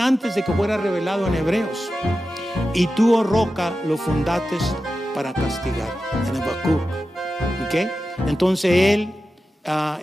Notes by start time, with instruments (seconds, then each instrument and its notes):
0.22 bandoneon C#5 F5
0.47 double bass F2, nylon-string guitar C3 F3 G#3 C4 F4, bandoneon G#3 C4 F4
0.60 violin C#4, bandoneon A#4 C#5
0.73 violin C4, bandoneon G#4 C5
1.11 violin A#3, bandoneon G4 A#4
1.25 double bass C2, nylon-string guitar C3 F3 G#3 C4 F4, bandoneon G#3 C4 F4
1.37 violin C4, bandoneon G#4 C5
1.49 violin C4, bandoneon C5
1.53 bandoneon G#4
1.88 violin F4, bandoneon F5
1.92 bandoneon C#5
2.03 double bass F2, nylon-string guitar C3 F3 G#3 C4 F4, bandoneon G#3 C4 F4
2.26 violin F4, bandoneon C#5 F5
2.55 double bass A#1, nylon-string guitar F3 A#3 C#4 F4, bandoneon A#3 C#4 F4
2.65 violin C#4, bandoneon C#5
2.69 bandoneon A#4
2.78 violin C4, bandoneon G#4 C5
3.17 violin A#3, bandoneon G4 A#4
3.32 double bass F1, nylon-string guitar F3 A#3 C#4 F4, bandoneon A#3 C#4 F4
3.41 violin C4, bandoneon C5
3.47 bandoneon G#4
3.54 violin C#4, bandoneon C#5
3.60 bandoneon A#4
3.92 violin A#3, bandoneon A#4
3.98 bandoneon G4
4.08 double bass A#1, nylon-string guitar F3 A#3 C#4 F4, bandoneon A#3 C#4 F4
4.31 violin D#4, bandoneon D#5
4.35 bandoneon C5
4.59 double bass C2, nylon-string guitar C3 F3 G#3 C4 F4, bandoneon G#3 C4 F4
4.69 violin C#4, bandoneon C#5
4.74 bandoneon A#4
4.83 violin C4, bandoneon G#4 C5
5.21 violin A#3, bandoneon A#4
5.25 bandoneon G4
5.34 double bass C2, nylon-string guitar C3 E3 A#3 C4 E4, bandoneon G#3 C4 F4 E5 G5, violin G4
5.61 double bass C2, bandoneon A#3 C4 E4
5.72 violin F4, bandoneon C#5 F5
5.85 violin E4, bandoneon C5 E5
5.94 violin C#4, bandoneon C#5
6.00 violin E4, bandoneon C5 E5
6.12 double bass G1, nylon-string guitar C3 E3 A#3 C4 E4, bandoneon A#3 C4 E4
6.24 violin C#4, bandoneon C#5
6.28 bandoneon A#4
6.35 double bass D#2, violin F4, bandoneon F5
6.41 bandoneon C5
6.63 double bass F2, nylon-string guitar C3 F3 G#3 C4 F4, bandoneon G#3 C4 F4
6.74 violin C#4, bandoneon C#5
6.78 bandoneon A#4
6.88 violin C4, bandoneon G#4 C5
7.13 violin F4, bandoneon C5 F5
7.40 double bass C2, nylon-string guitar C3 F3 G#3 C4 F4, bandoneon G#3 C4 F4
8.18 double bass C2, nylon-string guitar C3 E3 A#3 C4 E4, bandoneon A#3 C4 E4
8.69 nylon-string guitar F2 C3 F3 G#3 C4 F4, double bass F2, bandoneon G#3 C4 F4 G#5, violin G#4